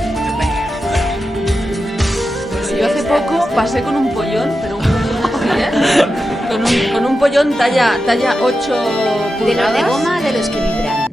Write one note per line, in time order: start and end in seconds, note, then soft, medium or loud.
0.01 0.13 D3 soft
0.01 0.14 A3 soft
0.01 0.15 D4 soft
0.01 0.15 F4 soft
0.01 0.13 F5 medium
0.14 0.35 D3 medium
0.14 0.36 A3 medium
0.14 0.35 D4 medium
0.14 0.33 F4 medium
0.14 0.36 A5 loud
0.34 0.47 D3 soft
0.34 0.48 A3 soft
0.34 0.49 D4 soft
0.34 0.48 F4 soft
0.34 0.50 A#5 medium
0.48 0.82 D3 medium
0.48 0.82 A3 soft
0.48 0.83 D4 medium
0.48 0.83 F4 medium
0.48 0.70 A5 medium
0.68 0.81 D5 medium
0.81 1.15 F2 medium
0.81 1.16 C3 medium
0.81 1.13 F3 medium
0.81 1.15 G3 medium
0.81 1.15 A3 medium
0.81 1.17 G4 medium
0.81 1.13 F5 medium
1.14 1.35 F3 soft
1.14 1.36 G3 soft
1.14 1.35 A3 soft
1.14 1.33 G4 soft
1.35 1.47 F3 soft
1.35 1.48 G3 soft
1.35 1.49 A3 soft
1.35 1.48 G4 medium
1.48 1.69 F3 medium
1.48 1.69 G3 medium
1.48 1.69 A3 medium
1.48 1.67 G4 medium
1.69 1.80 F3 soft
1.69 1.81 G3 soft
1.69 1.82 A3 soft
1.69 1.82 G4 soft
1.81 2.15 F3 medium
1.81 2.15 G3 medium
1.81 2.16 A3 medium
1.81 2.17 G4 medium
2.15 2.48 G3 medium
2.15 2.48 A#3 medium
2.15 2.50 D4 medium
2.15 2.51 G4 medium
2.15 2.37 A#4 medium
2.35 2.48 C5 medium
2.48 2.69 G3 soft
2.48 2.70 A#3 soft
2.48 2.70 D4 medium
2.48 2.68 G4 soft
2.48 2.68 A#4 medium
2.69 2.82 A#3 soft
2.69 2.83 D4 soft
2.69 2.82 G4 soft
2.69 2.82 D5 medium
2.82 3.03 G3 medium
2.82 3.03 A#3 medium
2.82 3.03 D4 medium
2.82 3.01 G4 medium
2.82 3.02 D5 medium
3.02 3.16 A#3 soft
3.02 3.17 D4 soft
3.02 3.16 G4 soft
3.02 3.19 E5 medium
3.15 3.49 G3 soft
3.15 3.50 A#3 soft
3.15 3.50 D4 medium
3.15 3.50 G4 medium
3.15 3.39 G5 medium
3.38 3.51 D5 medium
3.49 3.83 C3 medium
3.49 3.81 E3 medium
3.49 3.83 G3 medium
3.49 3.84 C4 medium
3.49 3.84 G4 medium
3.49 3.70 E5 loud
3.70 3.82 G5 medium
3.83 4.03 E3 medium
3.83 4.04 G3 soft
3.83 4.04 C4 medium
3.83 4.02 G4 medium
3.83 4.02 G5 medium
4.03 4.16 G3 soft
4.03 4.17 C4 soft
4.03 4.16 G4 soft
4.03 4.16 F5 medium
4.16 4.36 E3 medium
4.16 4.37 G3 medium
4.16 4.37 C4 medium
4.16 4.35 G4 medium
4.16 4.67 E5 medium
4.36 4.49 G3 soft
4.36 4.50 C4 soft
4.36 4.49 G4 soft
4.49 4.83 E3 soft
4.49 4.84 G3 soft
4.49 4.84 C4 medium
4.49 4.85 G4 medium
4.82 5.16 D2 medium
4.82 5.17 A2 medium
4.82 5.15 D3 medium
4.82 5.16 A3 medium
4.82 5.17 D4 medium
4.82 5.18 F4 medium
4.82 5.05 A4 medium
5.04 5.18 C5 medium
5.16 5.37 D3 soft
5.16 5.38 A3 medium
5.16 5.37 D4 medium
5.16 5.35 F4 medium
5.16 5.39 A#4 medium
5.36 5.49 D3 soft
5.36 5.50 A3 soft
5.36 5.51 D4 soft
5.36 5.50 F4 soft
5.36 5.50 D5 medium
5.50 5.70 D3 medium
5.50 5.71 A3 medium
5.50 5.71 D4 medium
5.50 5.69 F4 medium
5.50 5.69 D5 medium
5.71 5.82 D3 soft
5.71 5.83 A3 soft
5.71 5.84 D4 soft
5.71 5.84 F4 soft
5.71 5.85 E5 medium
5.83 6.17 D3 soft
5.83 6.17 A3 soft
5.83 6.18 D4 soft
5.83 6.18 F4 medium
5.83 6.09 F5 medium
6.10 6.41 G5 medium
6.16 6.50 F2 medium
6.16 6.50 C3 medium
6.16 6.49 F3 medium
6.16 6.51 G3 medium
6.16 6.51 A3 medium
6.16 6.53 G4 medium
6.44 6.53 F5 medium
6.50 6.71 F3 soft
6.50 6.71 G3 medium
6.50 6.70 A3 medium
6.50 6.69 G4 medium
6.50 6.81 C5 medium
6.70 6.83 F3 soft
6.70 6.82 G3 soft
6.70 6.84 A3 soft
6.70 6.84 G4 soft
6.79 7.04 G3 soft
6.79 6.87 D5 medium
6.84 7.05 A#3 medium
6.84 7.04 D4 medium
6.84 7.02 G4 medium
6.84 7.27 G5 medium
7.03 7.17 A#3 soft
7.03 7.18 D4 soft
7.03 7.17 G4 soft
7.17 7.50 G3 soft
7.17 7.50 A#3 soft
7.17 7.51 D4 medium
7.17 7.52 G4 medium
7.50 7.83 G3 medium
7.50 7.84 A#3 medium
7.50 7.85 D4 medium
7.50 7.87 G4 medium
7.50 7.73 A#4 medium
7.50 7.70 A#4 medium
7.71 7.86 C5 medium
7.84 8.04 G3 soft
7.84 8.05 A#3 medium
7.84 8.05 D4 medium
7.84 8.03 G4 soft
7.84 8.06 A#4 medium
7.84 8.04 A#4 medium
8.04 8.17 A#3 soft
8.04 8.18 D4 soft
8.04 8.18 G4 medium
8.04 8.17 D5 medium
8.17 8.38 G3 medium
8.17 8.38 A#3 medium
8.17 8.38 D4 medium
8.17 8.36 G4 medium
8.17 8.40 D5 medium
8.37 8.50 A#3 soft
8.37 8.51 D4 soft
8.37 8.51 G4 soft
8.37 8.54 E5 medium
8.37 8.50 E5 medium
8.50 8.84 G3 medium
8.50 8.85 A#3 medium
8.50 8.85 D4 medium
8.50 8.85 G4 medium
8.50 8.70 G5 medium
8.50 8.72 G5 medium
8.71 8.86 D5 medium
8.71 8.84 D5 medium
8.84 9.18 C3 medium
8.84 9.16 E3 medium
8.84 9.17 G3 medium
8.84 9.18 C4 medium
8.84 9.19 G4 medium
8.84 9.05 E5 medium
8.84 9.07 E5 medium
9.05 9.17 G5 medium
9.05 9.18 G5 medium
9.17 9.38 E3 medium
9.17 9.39 G3 medium
9.17 9.39 C4 medium
9.17 9.37 G4 medium
9.17 9.40 G5 medium
9.17 9.37 G5 medium
9.38 9.51 G3 soft
9.38 9.52 C4 soft
9.38 9.51 G4 medium
9.38 9.53 F5 medium
9.38 9.51 F5 medium
9.51 9.72 E3 medium
9.51 9.72 G3 medium
9.51 9.73 C4 medium
9.51 9.71 G4 medium
9.51 10.02 E5 medium
9.51 9.85 E5 medium
9.72 9.85 G3 soft
9.72 9.86 C4 soft
9.72 9.85 G4 soft
9.85 10.19 E3 medium
9.85 10.19 G3 soft
9.85 10.20 C4 medium
9.85 10.20 G4 medium
9.85 10.04 E5 medium
10.19 10.52 D2 medium
10.19 10.52 A2 medium
10.19 10.50 D3 medium
10.19 10.52 A3 medium
10.19 10.53 D4 medium
10.19 10.54 F4 medium
10.19 10.38 D5 medium
10.19 10.54 D5 medium
10.40 10.52 D5 medium
10.52 10.72 D3 medium
10.52 10.73 A3 medium
10.52 10.72 D4 medium
10.52 10.71 F4 medium
10.52 10.75 E5 medium
10.52 10.88 E5 medium
10.72 10.84 D3 soft
10.72 10.85 A3 soft
10.72 10.86 D4 soft
10.72 10.85 F4 medium
10.72 10.86 F5 medium
10.85 11.06 D3 medium
10.85 11.06 A3 medium
10.85 11.06 D4 medium
10.85 11.04 F4 medium
10.85 11.07 A5 medium
10.85 11.07 A5 loud